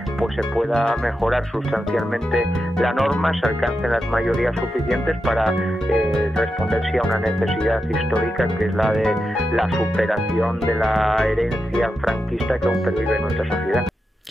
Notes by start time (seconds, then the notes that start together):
Already playing: F5
0.06 C#2 F4 G#4 C#5
0.18 high conga
0.29 C#2
0.42 F4 G#4 C#5
0.64 C#3
0.74 G#5, low conga
0.87 F4 G#4 C#5
0.97 C#2 F5
1.20 G#1, high conga
1.44 D#5
1.54 C#3
1.65 C#5, low conga
1.77 high conga
1.87 G#2 D#4 G#4 B4 D#5
1.99 high conga
2.21 D#2 D#4 G#4 B4
2.32 B4 G#5
2.44 F2
2.55 D#4 G#4 B4, low conga
2.77 D#4 G#4 B4 F#5, high conga
2.99 G#2, low conga
3.11 F2 D#4 G#4 B4, high conga
3.44 D#2 D#4 G#4 A#4 F5, low conga
3.67 C#2 F4 G#4 C#5 D#5
3.79 high conga
4.01 G#1 F4 G#4 C#5
4.12 F4 C#5
4.24 A#1
4.34 F4 G#4 C#5, low conga
4.56 F4 G#4 A#4 F5, high conga
4.65 F5
4.73 F5
4.79 C#2 F5, low conga
4.88 A#1 G#4 C#5 F5, high conga
4.92 F4 F5
5.02 F5
5.09 F5
5.24 C#2 F4 G#4 C#5, low conga
5.46 F#2 F#4 A#4 C#5
5.58 high conga
5.81 C#2 F#4 A#4 C#5
5.92 C#5 G#5
6.03 D#2
6.14 F#4 A#4 C#5, low conga
6.36 F#4 A#4 C#5 F#5, high conga
6.52 F#5
6.58 F#2 F#5, low conga
6.68 D#2 F#4 A#4 F#5, high conga
6.72 C#5 F#5
6.82 F#5
6.90 F#5
7.03 F#2 F#4 G#4 A#4 C#5 F5, low conga
7.26 F#2 F#4 A#4 C#5
7.38 high conga
7.48 A#4 F#5, high conga, low conga
7.60 C#2 F#4 A#4 C#5
7.83 D#2
7.93 F#4 A#4 B4 C#5 G#5, low conga
8.15 F#4 A#4 C#5 F#5, high conga
8.38 F2 G#4 F5, low conga
8.49 F#4 A#4 C#5, high conga
8.60 F#2, high conga
8.72 high conga
8.82 G#2 F#4 A#4 C#5, low conga
8.95 low conga
9.05 G#2 D#4 G#4 B4 F#5
9.17 high conga
9.35 D#4 G#4 B4 G#5
9.39 D#2 B4
9.62 F2
9.72 D#4 G#4 B4 C#5 A#5, low conga
9.94 D#4 G#4 B4, high conga
10.17 G#2 B4 G#5, low conga
10.29 F2 D#4 G#4 B4, high conga
10.61 D#2 D#4 G#4 B4 F5, low conga
10.83 C#2 F4 G#4 C#5
10.96 high conga
11.18 G#1 F4 G#4 C#5
11.41 A#1
11.51 F4 G#4 C#5, low conga
11.73 F4 G#4 C#5, high conga
11.96 C#2
12.07 A#1 F4 G#4 C#5, high conga
12.40 C#2 F4 G#4 C#5, low conga
12.62 F#2 F#4 A#4 C#5
12.75 high conga
12.96 C#2 F#4 A#4 C#5
13.06 C#5 G#5
13.19 D#2
13.30 F#4 A#4 C#5, low conga
13.50 F#4 A#4 C#5 F#5, high conga
13.73 F#2 B4 G#5, low conga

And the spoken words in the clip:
pues se pueda mejorar sustancialmente la norma, se alcancen las mayorías suficientes para eh, responder sí a una necesidad histórica que es la de la superación de la herencia franquista que aún pervive en nuestra sociedad.